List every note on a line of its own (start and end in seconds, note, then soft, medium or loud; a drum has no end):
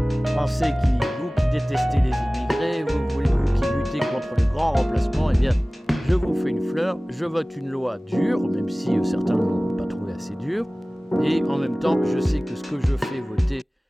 0.00 0.80 B1 loud
0.00 0.40 G#3 medium
0.00 0.40 C#4 soft
0.00 0.41 D#4 medium
0.00 0.26 B4 medium
0.10 closed hi-hat soft
0.24 0.64 D#5 medium
0.24 closed hi-hat medium
0.47 closed hi-hat soft
0.62 1.01 F5 loud
0.62 closed hi-hat medium
0.84 0.99 G#1 medium
0.84 kick medium
0.84 closed hi-hat soft
1.00 1.35 C#5 medium
1.00 cross-stick loud
1.00 closed hi-hat medium
1.37 2.47 B1 medium
1.37 1.72 D#5 medium
1.37 kick medium
1.37 closed hi-hat medium
1.59 closed hi-hat soft
1.74 2.10 F#5 loud
1.74 closed hi-hat medium
1.97 kick medium
2.12 2.47 G#5 loud
2.12 closed hi-hat medium
2.34 closed hi-hat medium
2.49 2.58 G#4 medium
2.49 cross-stick loud
2.49 closed hi-hat medium
2.73 closed hi-hat soft
2.87 3.23 C#2 medium
2.87 3.65 A#4 loud
2.87 closed hi-hat medium
3.10 closed hi-hat soft
3.25 3.60 F#1 loud
3.25 4.34 G#3 medium
3.25 4.34 A#3 medium
3.25 4.35 F4 medium
3.25 kick loud
3.25 closed hi-hat medium
3.47 closed hi-hat soft
3.62 3.83 F1 medium
3.62 3.97 C#5 loud
3.62 closed hi-hat medium
3.85 closed hi-hat soft
3.99 4.77 D#5 medium
3.99 cross-stick loud
3.99 closed hi-hat medium
4.22 closed hi-hat soft
4.38 4.72 F#1 medium
4.38 kick medium
4.38 closed hi-hat medium
4.59 closed hi-hat soft
4.75 5.09 G#3 medium
4.75 5.10 A#3 soft
4.75 5.10 F4 medium
4.75 5.83 F5 loud
4.75 kick soft
4.75 closed hi-hat medium
4.96 kick soft
4.96 closed hi-hat soft
5.13 5.48 F1 loud
5.13 closed hi-hat medium
5.34 kick medium
5.34 closed hi-hat medium
5.50 kick medium
5.50 closed hi-hat medium
5.73 closed hi-hat soft
5.89 6.23 C#2 medium
5.89 snare loud
5.89 closed hi-hat medium
6.09 kick medium
6.09 closed hi-hat soft
6.23 7.20 F#3 medium
6.23 7.21 A#3 medium
6.23 7.22 C#4 medium
6.28 7.23 D#4 medium
6.28 7.24 A#4 medium
8.12 8.61 F#3 medium
8.12 8.61 A#3 medium
8.12 8.62 C#4 medium
8.17 8.63 D#4 medium
8.17 8.64 A#4 medium
8.86 9.12 F#3 medium
8.86 9.13 A#3 medium
8.86 9.14 C#4 medium
8.92 9.15 D#4 medium
8.92 9.16 A#4 medium
9.25 10.22 F#3 medium
9.25 10.23 A#3 medium
9.25 10.23 C#4 medium
9.31 10.24 D#4 medium
9.31 9.36 A4 medium
9.39 10.28 A#4 medium
11.11 11.60 F#3 medium
11.11 11.61 A#3 medium
11.11 11.62 C#4 medium
11.16 11.63 D#4 medium
11.16 11.63 A#4 medium
11.85 13.07 F#3 medium
11.85 13.08 B3 medium
11.85 13.09 C#4 medium
11.90 13.10 D#4 medium
11.90 13.11 G#4 loud
12.25 kick medium
12.25 closed hi-hat medium
12.47 closed hi-hat soft
12.64 closed hi-hat medium
12.84 kick medium
12.84 closed hi-hat soft
13.02 cross-stick medium
13.02 closed hi-hat medium
13.38 kick medium
13.38 closed hi-hat medium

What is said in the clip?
Français, qui, vous qui détestez les immigrés, vous, vous, qui luttez contre le grand remplacement, eh bien, je vous fais une fleur, je vote une loi dure, même si euh, certains ne l'ont pas trouvé assez dure, et en même temps, je sais que ce que je fais voter,